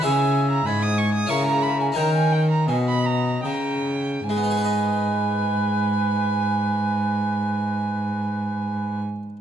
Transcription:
<<
  \new Staff \with { instrumentName = "Violin" } { \time 3/4 \key gis \minor \tempo 4 = 70 gis''8. ais''16 b''16 dis'''16 cis'''16 dis'''16 cis'''16 ais''16 b''16 gis''16 | ais''16 gis''16 g''16 ais''16 gis''16 b''16 ais''8 g''4 | gis''2.~ | gis''2. | }
  \new Staff \with { instrumentName = "Oboe" } { \time 3/4 \key gis \minor e''4 gis''4 ais''4 | g''8 r8 dis''4 ais''8 r8 | b'2.~ | b'2. | }
  \new Staff \with { instrumentName = "Harpsichord" } { \time 3/4 \key gis \minor <cis' e' gis'>2 <cis' e' ais'>4 | <cis' dis' ais'>2. | <gis b dis' gis' b' dis''>2.~ | <gis b dis' gis' b' dis''>2. | }
  \new Staff \with { instrumentName = "Harpsichord" } { \clef bass \time 3/4 \key gis \minor cis4 gis,4 cis4 | dis4 b,4 cis4 | r2. | r2. | }
  \new Staff \with { instrumentName = "Cello" } { \clef bass \time 3/4 \key gis \minor cis4 gis,4 cis4 | dis4 b,4 cis4 | gis,2.~ | gis,2. | }
>>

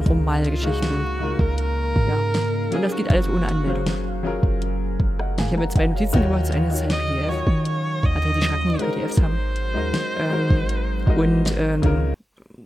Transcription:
<<
  \new Staff \with { instrumentName = "Viola" } { \time 4/4 \key aes \mixolydian \tempo 4 = 79 r8 f'16 ges'4 bes'16 bes'4. aes'16 ges'16~ | ges'4~ ges'16 r2 r8. | r4 ees''8 des''8 des''8 ees''4 bes'8 | c''2.~ c''8 r8 | }
  \new Staff \with { instrumentName = "Grand piano" } { \time 4/4 \key aes \mixolydian << { r1 | r2 r8. <ees'' ges''>16 <f'' aes''>16 <ges'' bes''>16 <ees'' ges''>16 <des'' f''>16~ | <des'' f''>16 r2. r8. | r2. ees''4 | } \\ { <des aes ees' f' bes'>8 r16 <des aes ees' aes' f''>8 r16 <des aes ees' f' bes'>4. r8 <ges des' aes' bes' f''>8~ | <ges des' aes' bes' f''>8 r16 <ges des' aes' c'' f''>8 r16 <ges des' f' aes' bes'>8. r4. r16 | <ees ees' f' ges' des''>8 r16 <ees ees' f' ges' des''>8 r16 <ees ees' f' ges' des''>4. r8 <aes ees' ges' bes' c''>8~ | <aes ees' ges' bes' c''>8 r16 <aes ees' ges' bes' ees''>8 r16 <aes ees' ges' bes' c''>8. r16 <aes ees' ges' bes' ees''>8. r16 <des des' ees' f' bes'>8 | } >> }
  \new Staff \with { instrumentName = "Ambient pad" } { \time 4/4 \key aes \mixolydian << { f''2.~ f''8 bes'8~ | bes'1 | ges1~ | ges2.~ ges8 r8 | } \\ { <des bes ees'>2.~ <des bes ees'>8 <ges aes'>8~ | <ges aes'>1 | <ees des'>2.~ <ees des'>8 <aes c'>8~ | <aes c'>2.~ <aes c'>8 r8 | } >> }
  \new Staff \with { instrumentName = "808-style bass" } { \clef bass \time 4/4 \key aes \mixolydian des,4.~ des,16 des,8. aes,4 r8 | ges,,4.~ ges,,16 ges,,8. ges,,4 ges,,8 | ees,4.~ ees,16 ees8. ees,4 r8 | aes,,8. ees,16 r8. aes,,8. aes,,4 des,8 | }
  \new DrumStaff \with { instrumentName = "Drums" } \drummode { \time 4/4 <hh bd>8 hh8 <hh sn>8. bd16 hh8 bd8 <hh sn>8 hh8 | <hh bd>8 hh8 <hh sn>8. bd16 hh8 bd16 ss16 <hh sn>8 <hh bd>8 | <hh bd>8 hh8 <hh sn>8. bd16 hh8 bd8 <hh sn>8 hh8 | <hh bd>8 hh8 <hh sn>8. bd16 hh8 bd8 <hh sn>8 <hh bd>8 | }
>>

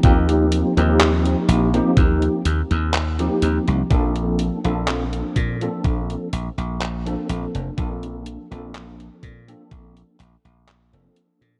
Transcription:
<<
  \new Staff \with { instrumentName = "Tine electric piano" } { \time 4/4 \key bes \major \tempo 4 = 62 <f bes c' ees' g'>8. <f bes c' ees' g'>4 <f bes c' ees' g'>8. r8. <f bes c' ees' g'>8. | <f bes c' d' a'>8. <f bes c' d' a'>4 <f bes c' d' a'>8. r8. <f bes c' d' a'>8. | <f bes c' d' a'>8. <f bes c' d' a'>4 <f bes c' d' a'>8. r8. <f bes c' d' a'>8. | }
  \new Staff \with { instrumentName = "Slap bass" } { \clef bass \time 4/4 \key bes \major ees,8 r16 ees,8 r16 bes,,16 r16 ees,16 r16 ees,16 ees,8 r16 ees,16 c,16 | bes,,8 r16 bes,,8 r16 bes,16 r16 bes,,16 r16 bes,,16 bes,,8 r16 bes,,16 f,,16 | bes,,8 r16 bes,,8 r16 bes,16 r16 bes,,16 r16 bes,,16 bes,,8 f,,16 r16 bes,16 | }
  \new DrumStaff \with { instrumentName = "Drums" } \drummode { \time 4/4 <hh bd>16 hh16 hh16 hh16 <hc hh>16 hh16 hh16 hh16 <hh bd>16 hh16 hh16 hh16 <hc hh>16 hh16 hh16 hh16 | <hh bd>16 hh16 hh16 hh16 <hc hh>16 hh16 <hh bd>16 hh16 <hh bd>16 hh16 hh16 hh16 <hc hh>16 hh16 hh16 hh16 | <hh bd>16 hh16 hh16 hh16 <hc hh>16 hh16 <hh bd>16 hh16 <hh bd>16 hh16 <hc hh>16 hh16 <hc hh>16 hh16 hh16 hh16 | }
>>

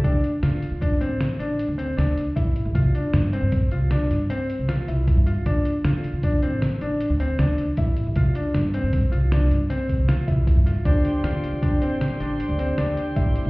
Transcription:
<<
  \new Staff \with { instrumentName = "Tonewheel organ" } { \time 7/4 \key d \minor \tempo 4 = 156 r1. r4 | r1. r4 | r1. r4 | r1. r4 |
<d' g' c''>1.~ <d' g' c''>4 | }
  \new Staff \with { instrumentName = "Grand piano" } { \time 7/4 \key d \minor d'4 f'4 d'8 c'4 d'4 c'8 d'4 e'4 | f'8 d'4 c'4 f'8 d'4 c'4 f'8 e'4 f'8 | d'4 f'4 d'8 c'4 d'4 c'8 d'4 e'4 | f'8 d'4 c'4 f'8 d'4 c'4 f'8 e'4 f'8 |
d'4 f'4 d'8 c'4 d'4 c'8 d'4 e'4 | }
  \new Staff \with { instrumentName = "Upright bass" } { \clef bass \time 7/4 \key d \minor d,8 r8 d8 r16 d8 r16 a,,8 r8 a,,8 r16 d,8. d,8 r8 a,,8 r16 a,,16 | c,8 r8 g,8. g,8 r16 c,4 g,8 r8. c,8 r16 c,8. g,8 r16 | d,8 r8 d8 r16 d8 r16 a,,8 r8 a,,8 r16 d,8. d,8 r8 a,,8 r16 a,,16 | c,8 r8 g,8. g,8 r16 c,4 g,8 r8. c,8 r16 c,8. g,8 r16 |
d,8 r8 d8 r16 d8 r16 a,,8 r8 a,,8 r16 d,8. d,8 r8 a,,8 r16 b,,16 | }
  \new DrumStaff \with { instrumentName = "Drums" } \drummode { \time 7/4 <hh bd>8 hh8 <hh sn>8 hh8 <hh bd>8 hh8 <hh sn>8 hh8 hh8 hh8 <hh sn>8 hh8 <hh bd>8 hh8 | <hh bd>8 hh8 <hh sn>8 hh8 <hh bd>8 hh8 <hh sn>8 <hh sn>8 hh8 hh8 <hh sn>8 hh8 <hh bd>8 hh8 | <hh bd>8 hh8 <hh sn>8 hh8 <hh bd>8 hh8 <hh sn>8 hh8 hh8 hh8 <hh sn>8 hh8 <hh bd>8 hh8 | <hh bd>8 hh8 <hh sn>8 hh8 <hh bd>8 hh8 <hh sn>8 hh8 <hh sn>8 <hh bd>8 <hh sn>8 <hh bd>8 <hh bd>8 <hh sn>8 |
<hh bd>8 <hh sn>8 <hh sn>8 hh8 <hh bd sn>8 hh8 <hh sn>8 <hh sn>8 hh8 hh8 <hh sn>8 hh8 <hh bd>8 hh8 | }
>>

